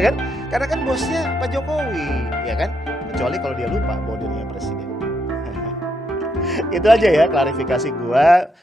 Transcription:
Already playing: upright bass C2, steel pan C4 E4 G4 A5
0.19 steel pan G5
0.34 upright bass C2
0.73 steel pan C4 E4 G4 A5
0.81 steel pan A5
0.87 upright bass E2, steel pan C4 E4 G4 A5
0.95 steel pan A5
0.99 upright bass F2, steel pan C4 F4 A4 A5
1.10 steel pan A5
1.25 steel pan F5
1.54 upright bass D#2
1.79 steel pan G5
1.87 steel pan G5
1.94 steel pan G5
2.01 steel pan G5
2.06 upright bass D2, steel pan D4 F4 A4 G5
2.17 steel pan G5
2.32 steel pan F5
2.48 upright bass D2
2.86 steel pan D4 F4 A4 G5
3.01 upright bass D2
3.13 upright bass F2, steel pan C4 F4 A4 F5
3.22 steel pan F5
3.31 steel pan F5
3.38 steel pan F5
3.45 steel pan F5
3.54 steel pan F5
3.61 steel pan F5
3.67 upright bass C2, steel pan F5
3.76 steel pan F5
3.82 steel pan C4 F4 C5 F5
4.21 upright bass C2, steel pan C4 E4 G4
4.61 upright bass G2, steel pan C4 E4 G4
4.87 steel pan C4 E4 A4
5.01 upright bass C2, steel pan G4
5.29 steel pan E4
5.55 upright bass C3, steel pan F4
5.82 steel pan E4
6.09 upright bass E2, steel pan G4
6.21 steel pan E4
6.34 upright bass F2, steel pan C4 F4 G4
6.63 steel pan D4
6.75 upright bass C2, steel pan C4 F4 G4
6.89 steel pan E4
7.01 steel pan C4 F4 A4
7.14 upright bass F2, steel pan G4
7.31 steel pan F4
7.43 steel pan A4
7.55 steel pan C4 F4 G4
7.68 upright bass F3, steel pan G4
8.21 upright bass A1

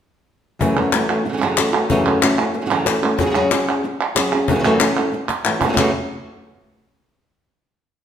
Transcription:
0.60 nylon-string guitar F#2 C#3 E3 A3 C#4 F#4, cajon bass
0.76 nylon-string guitar E3 A3 C#4 F#4
0.93 nylon-string guitar E3 A3 C#4 F#4, cajon slap, clap
1.09 nylon-string guitar E3 A3 C#4 F#4, cajon slap, clap
1.26 nylon-string guitar C#3 A3 C#4 F#4, muted nylon-string guitar stroke
1.33 nylon-string guitar C#3 E3 A3 C#4 F#4
1.37 nylon-string guitar C#3 E3 A3 C#4 F#4
1.42 nylon-string guitar F#2 C#3 E3 A3 C#4 F#4, clap
1.57 nylon-string guitar E3 A3 C#4 F#4, cajon slap, clap
1.73 nylon-string guitar E3 A3 C#4 F#4, clap
1.89 nylon-string guitar F#2 C#3 E3 A3 C#4 F#4, cajon bass
2.06 nylon-string guitar E3 A3 C#4 F#4, cajon slap
2.22 nylon-string guitar E3 A3 C#4 F#4, cajon slap, clap
2.38 nylon-string guitar E3 A3 C#4 F#4, cajon slap, clap
2.54 muted nylon-string guitar stroke
2.61 nylon-string guitar C#3 E3 A3 C#4 F#4
2.66 nylon-string guitar C#3 E3 A3 C#4 F#4
2.70 nylon-string guitar F#2 C#3 E3 A3 C#4 F#4, clap
2.85 nylon-string guitar E3 A3 C#4 F#4, cajon slap, clap
3.02 nylon-string guitar E3 A3 C#4 F#4, clap
3.19 nylon-string guitar C#3 F#3 C#4 F#4 G#4, cajon bass, cajon slap
3.26 nylon-string guitar F#3 C#4 F#4 G#4
3.30 nylon-string guitar F#3 C#4 F#4
3.35 nylon-string guitar C#3 F#3 C#4 F#4 G#4, cajon slap
3.51 nylon-string guitar F#3 C#4 F#4 G#4, cajon slap, clap
3.67 nylon-string guitar C#4 F#4 G#4, clap
3.84 muted nylon-string guitar stroke
4.01 clap
4.15 nylon-string guitar F#3 C#4 F#4 G#4, cajon slap, clap
4.32 nylon-string guitar C#4 F#4 G#4, clap
4.48 nylon-string guitar F#2 C#3 E3 A3 C#4 F#4, cajon bass
4.55 nylon-string guitar C#3 E3 A3 C#4 F#4
4.59 nylon-string guitar C#3 E3 A3 C#4
4.64 nylon-string guitar F#2 C#3 E3 A3 C#4 F#4
4.80 nylon-string guitar E3 A3 C#4 F#4, cajon slap, clap
4.96 nylon-string guitar E3 A3 C#4 F#4, cajon slap, clap
5.13 muted nylon-string guitar stroke
5.29 cajon slap, clap
5.45 nylon-string guitar E3 A3 C#4 F#4, clap
5.61 nylon-string guitar C#3 E3 C#4 F#4, cajon bass, clap
5.65 nylon-string guitar C#3 A3 C#4 F#4
5.69 nylon-string guitar E3 A3 C#4 F#4
5.74 nylon-string guitar C#3 E3 A3 C#4 F#4, cajon bass, clap
5.78 nylon-string guitar F#2 C#3 E3 A3 C#4 F#4

